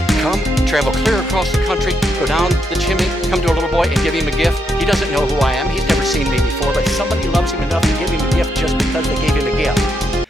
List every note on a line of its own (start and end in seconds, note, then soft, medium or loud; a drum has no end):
0.00 3.44 G#4 medium
0.00 3.44 C5 medium
0.00 1.52 F5 medium
0.00 3.44 C6 medium
0.09 0.19 F1 loud
0.09 0.31 D#4 medium
0.09 kick loud
0.09 snare loud
0.09 closed hi-hat medium
0.21 closed hi-hat soft
0.33 0.43 F1 medium
0.33 closed hi-hat medium
0.45 0.55 F1 medium
0.45 0.67 C4 medium
0.45 closed hi-hat soft
0.57 0.67 F1 loud
0.57 kick loud
0.57 closed hi-hat medium
0.69 closed hi-hat soft
0.81 0.91 F1 medium
0.81 1.44 C4 loud
0.81 closed hi-hat medium
0.93 1.03 F1 medium
0.93 closed hi-hat soft
1.06 1.15 F1 loud
1.06 kick loud
1.06 snare loud
1.06 closed hi-hat loud
1.18 closed hi-hat soft
1.30 1.40 F1 medium
1.30 closed hi-hat medium
1.42 1.52 F1 medium
1.42 closed hi-hat soft
1.54 1.64 F1 loud
1.54 1.83 G#4 loud
1.54 3.46 D#5 medium
1.54 kick loud
1.54 closed hi-hat medium
1.66 closed hi-hat soft
1.78 1.88 F1 medium
1.90 2.00 F1 medium
1.90 closed hi-hat soft
2.02 2.12 F1 loud
2.02 2.24 G4 medium
2.02 kick loud
2.02 snare loud
2.02 closed hi-hat medium
2.15 closed hi-hat soft
2.26 2.36 F1 loud
2.26 closed hi-hat medium
2.38 2.48 F1 medium
2.38 2.61 F4 medium
2.38 closed hi-hat soft
2.51 2.61 G#1 loud
2.51 kick loud
2.51 closed hi-hat medium
2.63 closed hi-hat soft
2.75 2.85 G#1 loud
2.75 3.38 F4 loud
2.75 closed hi-hat medium
2.87 2.97 G#1 medium
2.87 closed hi-hat soft
2.99 3.09 F1 loud
2.99 kick loud
2.99 snare loud
2.99 closed hi-hat medium
3.11 closed hi-hat soft
3.23 3.33 F1 medium
3.23 closed hi-hat medium
3.35 3.45 F1 medium
3.35 closed hi-hat soft
3.48 3.57 D#1 loud
3.48 7.31 G4 medium
3.48 3.77 A#4 loud
3.48 7.31 A#4 medium
3.48 5.39 D#5 medium
3.48 7.31 A#5 medium
3.48 kick loud
3.48 closed hi-hat medium
3.60 closed hi-hat soft
3.71 3.81 D#1 medium
3.84 3.94 D#2 medium
3.84 closed hi-hat soft
3.96 4.06 D#1 loud
3.96 4.18 G4 loud
3.96 kick loud
3.96 snare loud
3.96 closed hi-hat medium
4.08 closed hi-hat soft
4.20 4.30 D#1 medium
4.20 closed hi-hat medium
4.32 4.42 D#1 medium
4.32 4.54 G4 medium
4.32 closed hi-hat soft
4.44 4.54 D#1 loud
4.44 kick loud
4.44 closed hi-hat medium
4.57 closed hi-hat soft
4.68 4.78 D#1 loud
4.68 5.32 G4 medium
4.68 closed hi-hat medium
4.80 4.90 D#1 medium
4.80 closed hi-hat soft
4.93 5.03 D#1 loud
4.93 kick loud
4.93 snare loud
4.93 closed hi-hat medium
5.05 closed hi-hat soft
5.17 5.27 D#1 medium
5.17 closed hi-hat medium
5.29 5.39 D#1 medium
5.29 closed hi-hat soft
5.41 5.51 D#1 loud
5.41 7.33 C#4 medium
5.41 5.70 G4 loud
5.41 kick loud
5.41 closed hi-hat medium
5.53 closed hi-hat soft
5.65 5.75 D#1 loud
5.77 5.87 D#1 medium
5.77 closed hi-hat soft
5.89 5.99 D#1 loud
5.89 6.11 G4 medium
5.89 kick loud
5.89 snare loud
5.89 closed hi-hat medium
6.02 closed hi-hat soft
6.13 6.23 D#1 loud
6.13 closed hi-hat medium
6.26 6.35 D#1 medium
6.26 6.48 A#4 medium
6.26 closed hi-hat soft
6.38 6.48 D#1 loud
6.38 kick loud
6.38 closed hi-hat medium
6.50 closed hi-hat soft
6.62 6.72 D#1 medium
6.62 7.25 C5 loud
6.62 closed hi-hat medium
6.74 6.84 D#1 medium
6.74 closed hi-hat soft
6.86 6.96 D#1 loud
6.86 kick loud
6.86 snare loud
6.86 closed hi-hat medium
6.99 closed hi-hat soft
7.10 7.20 D#2 medium
7.10 closed hi-hat medium
7.22 7.32 D#1 medium
7.22 closed hi-hat soft
7.34 7.44 F1 loud
7.34 7.68 G#3 medium
7.34 7.68 C4 medium
7.34 7.64 F4 loud
7.34 7.68 F4 medium
7.34 10.24 G#4 medium
7.34 7.68 G#4 medium
7.34 10.24 C5 medium
7.34 9.26 F5 medium
7.34 10.24 C6 medium
7.34 kick loud
7.34 closed hi-hat medium
7.47 closed hi-hat soft
7.59 7.69 F1 loud
7.71 7.81 F2 medium
7.71 9.25 G#3 medium
7.71 9.25 C4 medium
7.71 9.25 F4 medium
7.71 9.25 G#4 medium
7.71 closed hi-hat soft
7.83 7.93 F1 loud
7.83 8.05 D#4 medium
7.83 kick loud
7.83 snare loud
7.83 closed hi-hat medium
7.95 closed hi-hat soft
8.07 8.17 F1 loud
8.07 closed hi-hat medium
8.19 8.29 F1 medium
8.19 8.41 C4 medium
8.19 closed hi-hat soft
8.31 8.41 F1 loud
8.31 kick loud
8.31 closed hi-hat medium
8.44 closed hi-hat soft
8.56 8.65 F1 loud
8.56 9.19 C4 medium
8.56 closed hi-hat medium
8.68 8.78 F1 medium
8.68 closed hi-hat soft
8.80 8.90 F1 loud
8.80 kick loud
8.80 snare loud
8.80 closed hi-hat medium
8.92 closed hi-hat soft
9.04 9.14 F1 loud
9.04 closed hi-hat medium
9.16 9.26 F1 medium
9.16 closed hi-hat soft
9.28 9.38 F1 loud
9.28 9.62 G#3 medium
9.28 9.62 C4 medium
9.28 9.62 F4 medium
9.28 9.58 G#4 loud
9.28 9.62 G#4 medium
9.28 10.24 D#5 medium
9.28 kick loud
9.28 closed hi-hat medium
9.40 closed hi-hat soft
9.52 9.62 F1 loud
9.64 9.74 F1 medium
9.64 10.24 G#3 medium
9.64 10.24 C4 medium
9.64 10.24 F4 medium
9.64 10.24 G#4 medium
9.64 closed hi-hat soft
9.77 9.86 F1 loud
9.77 9.99 G4 medium
9.77 kick loud
9.77 snare loud
9.77 closed hi-hat medium
9.89 closed hi-hat soft
10.01 10.11 F1 loud
10.01 closed hi-hat medium
10.13 10.23 F1 medium
10.13 10.24 F4 medium
10.13 closed hi-hat soft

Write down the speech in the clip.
come, travel clear across the country, go down the chimney, come to a little boy and give him a gift. He doesn't know who I am. He's never seen me before, but somebody loves him enough to give him a gift just because they gave him a gift.